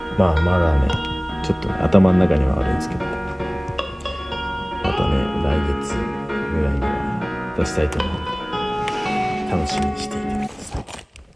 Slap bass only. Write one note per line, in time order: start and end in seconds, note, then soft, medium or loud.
0.11 0.29 B1 loud
0.37 0.46 B2 loud
0.63 0.72 D#2 loud
0.76 0.86 C#2 medium
0.90 1.17 D#2 loud
1.29 1.38 D#2 medium
1.42 1.61 D#3 loud
1.82 2.00 D#2 medium
2.21 2.39 D#2 loud
2.47 2.57 D#3 loud
2.74 2.83 D#2 medium
2.87 2.96 F1 medium
3.00 3.28 F#1 loud
3.40 3.49 F#1 medium
3.53 3.71 F#2 loud
3.92 4.11 F#1 medium
4.32 4.50 F#1 loud
4.58 4.67 F#2 loud
4.84 4.93 F#1 loud
4.97 5.07 B1 medium
5.11 5.38 C#2 loud
5.50 5.59 C#2 loud
5.63 5.82 C#3 loud
6.03 6.21 C#2 medium
6.42 6.60 C#2 medium
6.69 6.78 C#3 loud
6.95 7.04 C#2 medium
7.08 7.17 A#1 medium
7.21 7.49 B1 loud
7.61 7.70 B1 medium
7.74 7.92 B2 loud
8.13 8.32 B1 medium
8.53 8.71 B1 loud
8.79 8.88 B2 loud
9.05 9.15 C#2 loud
9.19 9.28 B1 loud
9.32 9.59 C#2 loud
9.71 9.86 C#2 medium
9.84 10.03 C#3 loud
10.24 10.42 C#2 medium